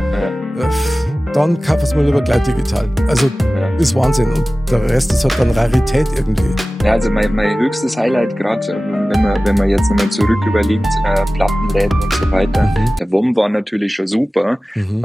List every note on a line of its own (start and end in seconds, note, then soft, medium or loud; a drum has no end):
0.00 0.12 D2 loud
0.00 0.62 D3 medium
0.00 0.63 F#3 medium
0.00 0.16 C5 medium
0.10 0.20 F#1 loud
0.21 0.63 C4 medium
0.21 0.38 A#4 medium
0.42 0.63 A3 medium
0.63 1.07 C2 loud
0.63 0.83 D#3 loud
0.63 0.80 A4 medium
0.84 1.05 D#3 medium
0.84 1.02 A#4 medium
1.06 1.18 D#3 loud
1.06 1.47 D#3 medium
1.16 1.26 C2 loud
1.27 2.12 G3 medium
1.27 1.44 C5 medium
1.48 1.68 D#3 medium
1.69 2.14 C2 loud
1.69 2.33 D#3 medium
1.69 2.10 D5 medium
1.91 2.34 C4 loud
2.12 2.24 C3 loud
2.12 2.33 A#3 medium
2.12 2.29 D#5 medium
2.23 2.33 C2 loud
2.33 2.67 G1 loud
2.33 2.54 G3 medium
2.33 2.50 G4 loud
2.33 kick loud
2.33 closed hi-hat medium
2.54 2.75 G3 medium
2.54 2.71 A4 medium
2.65 2.75 D2 loud
2.65 closed hi-hat medium
2.76 2.96 G1 loud
2.76 3.17 G3 medium
2.76 closed hi-hat medium
2.97 3.18 A#1 loud
2.97 4.04 A3 medium
2.97 3.14 A#4 medium
2.97 kick loud
2.97 closed hi-hat medium
3.18 3.39 G3 medium
3.18 snare loud
3.18 clap medium
3.18 closed hi-hat medium
3.40 3.73 G2 loud
3.40 3.82 G3 medium
3.40 3.57 C5 medium
3.40 kick loud
3.40 closed hi-hat medium
3.61 4.04 D4 loud
3.61 3.78 A#4 medium
3.72 3.89 D2 loud
3.82 4.04 A#3 medium
3.82 closed hi-hat medium
3.88 4.03 G2 loud
4.03 5.06 D#1 loud
4.03 4.24 D#3 medium
4.03 4.20 A4 loud
4.03 closed hi-hat medium
4.25 4.45 D#3 medium
4.25 4.42 A#4 medium
4.36 closed hi-hat medium
4.46 4.87 D#3 medium
4.46 closed hi-hat medium
4.67 5.74 G3 medium
4.67 4.84 C5 medium
4.67 closed hi-hat medium
4.89 5.09 D#3 medium
4.89 closed hi-hat medium
4.99 closed hi-hat medium
5.10 5.33 D#1 loud
5.10 5.74 D#3 medium
5.10 5.27 D5 medium
5.10 kick loud
5.21 closed hi-hat medium
5.31 5.41 D#2 loud
5.31 5.74 D4 loud
5.31 5.48 D#5 medium
5.31 snare loud
5.31 clap loud
5.42 5.73 D#1 loud
5.42 kick loud
5.53 5.73 A#3 medium
5.73 6.15 D1 loud
5.73 5.94 D3 medium
5.73 5.90 G4 medium
5.73 kick loud
5.73 closed hi-hat medium
5.95 6.15 D3 medium
5.95 6.12 A4 medium
6.06 closed hi-hat medium
6.16 6.37 D1 loud
6.16 6.58 D3 medium
6.16 closed hi-hat medium
6.37 6.58 F#1 loud
6.37 7.44 F#3 medium
6.37 6.55 A#4 medium
6.37 kick loud
6.37 closed hi-hat medium
6.58 6.79 D3 medium
6.58 snare loud
6.58 clap medium
6.58 closed hi-hat medium
6.80 7.42 C1 loud
6.80 7.43 D3 medium
6.80 6.97 C5 medium
6.80 kick loud
6.80 closed hi-hat medium
7.01 7.44 C4 medium
7.01 7.18 A#4 medium
7.23 7.44 A3 medium
7.23 closed hi-hat medium
7.43 7.64 D#3 loud
7.43 7.61 A4 loud
7.65 7.86 D#3 medium
7.65 7.83 A#4 medium
7.87 8.28 D#3 medium
8.08 8.92 G3 medium
8.08 8.25 C5 medium
8.29 8.49 D#3 medium
8.50 9.14 D#3 medium
8.50 8.90 D5 medium
8.72 9.14 C4 loud
8.93 9.14 A#3 medium
8.93 9.10 D#5 medium
9.14 9.48 G1 loud
9.14 12.51 A#2 medium
9.14 10.83 G3 medium
9.14 9.35 G3 medium
9.14 10.83 D4 medium
9.14 10.83 A4 loud
9.14 9.31 G5 loud
9.14 kick loud
9.14 closed hi-hat medium
9.35 9.56 G3 medium
9.35 9.52 A5 medium
9.35 cross-stick loud
9.46 9.56 D2 loud
9.46 closed hi-hat medium
9.57 9.77 G1 loud
9.57 9.98 G3 medium
9.57 closed hi-hat medium
9.78 9.99 A#1 loud
9.78 10.84 A3 medium
9.78 9.95 A#5 medium
9.78 kick loud
9.78 closed hi-hat medium
9.99 10.19 G3 medium
9.99 snare loud
9.99 clap medium
9.99 closed hi-hat medium
10.21 10.54 G2 loud
10.21 10.63 G3 medium
10.21 10.38 C6 medium
10.21 kick loud
10.21 closed hi-hat medium
10.42 10.84 D4 loud
10.42 10.59 A#5 medium
10.52 10.70 D2 loud
10.63 10.84 A#3 medium
10.63 closed hi-hat medium
10.68 10.84 G2 medium
10.84 11.87 D#1 loud
10.84 11.05 D#3 medium
10.84 12.53 D#3 medium
10.84 12.99 D4 medium
10.84 12.53 G4 medium
10.84 11.01 A5 loud
10.84 closed hi-hat medium
11.05 11.26 D#3 medium
11.05 11.22 A#5 medium
11.16 closed hi-hat medium
11.27 11.68 D#3 medium
11.27 closed hi-hat medium
11.48 12.55 G3 medium
11.48 11.65 C6 medium
11.48 closed hi-hat medium
11.70 11.90 D#3 medium
11.70 closed hi-hat medium
11.80 closed hi-hat medium
11.91 12.14 D#1 loud
11.91 12.55 D#3 medium
11.91 12.08 D6 medium
11.91 kick loud
12.02 closed hi-hat medium
12.12 12.22 D#2 loud
12.12 12.55 D4 loud
12.12 12.29 D#6 medium
12.12 snare loud
12.12 clap loud
12.23 12.53 D#1 loud
12.23 kick loud
12.33 12.54 A#3 medium
12.54 12.96 D1 loud
12.54 12.75 D3 medium
12.54 12.99 F#3 medium
12.54 12.99 C4 medium
12.54 12.99 A4 loud
12.54 12.71 G5 loud
12.54 kick loud
12.54 closed hi-hat medium
12.76 12.96 D3 medium
12.76 12.93 A5 medium
12.76 cross-stick loud
12.87 closed hi-hat medium